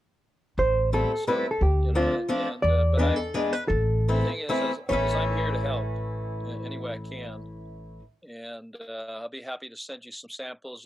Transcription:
0.58 1.03 A1 medium
0.58 0.94 C5 medium
0.93 1.11 G3 soft
0.93 1.11 A3 soft
0.93 1.11 C4 soft
0.93 1.11 E4 soft
0.93 1.28 A4 medium
1.27 1.45 G3 medium
1.27 1.45 A3 soft
1.27 1.45 C4 soft
1.27 1.46 E4 medium
1.27 1.51 B4 medium
1.51 1.62 A4 medium
1.61 2.06 D2 medium
1.61 1.96 G4 medium
1.95 2.13 F3 soft
1.95 2.13 A3 soft
1.95 2.13 C4 soft
1.95 2.13 D4 medium
1.95 2.28 F4 medium
2.29 2.47 F3 medium
2.29 2.47 A3 soft
2.29 2.47 C4 soft
2.29 2.48 D4 medium
2.62 3.09 E2 medium
2.62 2.99 D5 medium
2.97 3.17 E3 medium
2.97 3.17 G#3 medium
2.97 3.17 B3 soft
2.97 3.17 D4 medium
2.97 3.16 B4 medium
3.16 3.34 A4 medium
3.34 3.53 E3 medium
3.34 3.53 G#3 soft
3.34 3.53 B3 soft
3.34 3.53 D4 medium
3.34 3.53 G#4 medium
3.53 3.68 B4 medium
3.68 4.20 A1 medium
3.68 4.65 A4 medium
4.08 4.29 E3 soft
4.08 4.29 A3 soft
4.08 4.29 C4 soft
4.08 4.29 E4 medium
4.49 4.71 E3 medium
4.49 4.71 A3 soft
4.49 4.71 C4 medium
4.49 4.71 E4 medium
4.89 8.01 A1 medium
4.89 7.99 E3 medium
4.89 8.01 A3 medium
4.89 8.02 C#4 medium
4.89 7.99 C#5 medium
4.93 8.03 E4 medium

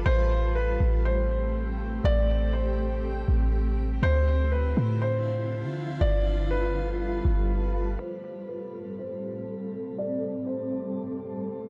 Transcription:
0.06 0.77 A1 loud
0.06 3.99 A3 medium
0.06 5.97 C4 medium
0.06 3.99 G4 medium
0.06 0.52 C5 loud
0.55 1.02 B4 medium
0.80 2.00 A1 loud
1.05 2.00 C5 medium
2.04 3.24 A1 loud
2.04 2.51 D5 loud
2.53 3.49 C5 medium
3.28 4.00 A1 loud
4.03 4.74 D2 loud
4.03 5.99 D3 medium
4.03 5.99 E4 medium
4.03 7.95 F4 medium
4.03 4.49 C5 loud
4.52 4.99 B4 medium
4.77 5.65 A2 loud
5.02 5.97 C5 medium
5.64 5.99 D3 loud
6.01 7.21 G1 loud
6.01 7.97 G3 medium
6.01 7.97 A4 medium
6.01 7.97 B4 medium
6.01 6.48 D5 loud
6.51 7.95 B4 medium
7.25 7.96 G1 loud
7.99 11.69 A2 medium
7.99 11.69 G3 medium
7.99 11.69 C4 medium
7.99 9.96 A4 medium
7.99 8.46 C5 loud
8.49 8.95 B4 medium
8.99 9.94 C5 medium
9.98 11.69 A4 medium
9.98 10.45 D5 loud
10.47 11.42 C5 medium

